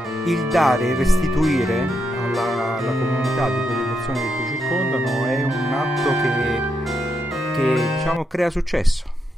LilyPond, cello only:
\new Staff \with { instrumentName = "Cello" } { \clef bass \time 3/4 \key g \minor \tempo 4 = 66 a,4 fis,4 bes,4 | c4 bes,4 c4 | d4 d,4 ees4 | }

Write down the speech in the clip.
il dare e restituire alla, alla, comunità di quelle persone che ti circondano è un atto che, che diciamo crea successo